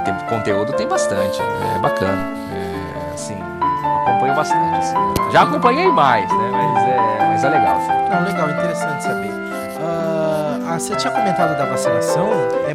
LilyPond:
\new Staff \with { instrumentName = "Grand piano" } { \time 4/4 \key d \minor \tempo 4 = 133 << { f''8 e''8 d''8 c''8 d''8 c''8 bes'8 a'8 | cis''8 e''2~ e''8 r4 | \key c \major b''8 a''8 g''8 f''8 a''8 g''8 b''8 c'''8 | d'''8 c'''8 b''8 a''8 b''8 a''8 g''8 b''8 |
g''8 f''16 g''16 a''8 g''8 f''8 e''8 d''8 f''8 | f''4 e''2 r4 | e''16 f''16 <e'' g''>8 <d'' f''>8 e''16 c''16 <b' d''>8 <a' c''>8 <g' b'>8 c''16 d''16 | } \\ { d8 d'8 a8 f'8 a8 d'8 a8 f'8 | a8 cis'8 a8 g'8 d8 d'8 a8 f'8 | d8 d'8 g8 f'8 e8 c'8 g8 e'8 | f8 c'8 a8 a'8 g8 d'8 g'8 d'8 |
e8 e'8 c'8 g'8 f8 d'8 a8 a'8 | g8 e'8 c'8 g'8 g8 d'8 b8 g'8 | c8 e'8 c'8 g8 e8 g'8 e'8 c'8 | } >> }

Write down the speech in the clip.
tem conteúdo, tem bastante. É bacana. É, assim, acompanho bastante, assim. Ah, Já legal. acompanhei mais, né? Mas, uhum. é, mas é legal, assim. Não, legal, interessante saber. Uh, você tinha comentado da vacinação. É